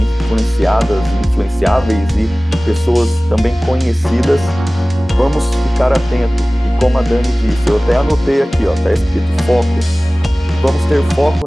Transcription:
Already playing: A#1 F3 A#3 C#4 F4 A#4
0.20 snare
0.38 ride
0.62 snare
0.80 F3 A#3 C#4 F4, snare, ride, tabla na
1.05 snare
1.24 A#1, kick, ride
1.65 D#2 F#3 A#3 C#4 A#4, kick, ride
1.90 ride
2.09 kick, ride
2.52 A#4, snare, ride, tabla na
2.76 ride
2.95 open hi-hat
3.38 F4, kick, ride
3.62 snare
3.81 ride
4.04 F#3 A#3 C#4 F4, snare
4.23 F2 A#3, snare, ride, tabla na
4.47 F#3 A#3 C#4 F#4, snare
4.67 snare, ride
4.90 ride
5.09 A#1 F3 A#3 C#4 F4 A#4 F5, kick, ride
5.33 ride
5.52 ride
5.76 ride
5.95 F4, snare, ride, tabla na
6.38 ride
6.81 A#3, kick, ride
7.06 snare
7.24 ride
7.49 snare
7.66 F3 A#3 C#4 F4 A#4, snare, ride, tabla na
7.92 snare
8.10 kick, ride
8.51 D#2 F#3 A#3 C#4 F4 A#4 D#5, kick, ride
8.77 ride
8.96 kick, ride
9.38 A#3, snare, ride, tabla na
9.62 ride
9.81 open hi-hat
10.24 A#4, kick, ride
10.49 snare
10.66 F#3 A#3 C#4 F4, ride
10.92 snare
11.09 F4, snare, ride, tabla na
11.35 snare

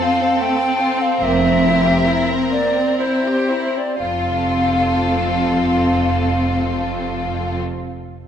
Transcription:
Already playing: C4 A4
0.01 F4 F5
0.21 C4
0.38 A3 G5
0.58 C4
0.78 F4
0.98 C4 F5
1.21 F1 F2 A#3 A#4 E5
1.42 C4
1.63 E4
1.85 G4
2.06 E4
2.29 C4
2.52 A#3 D5
2.76 C4
2.99 E4 C5
3.24 G4
3.50 E4
3.76 C4 D5
3.98 F1 F2 C4 F4 A4 F5

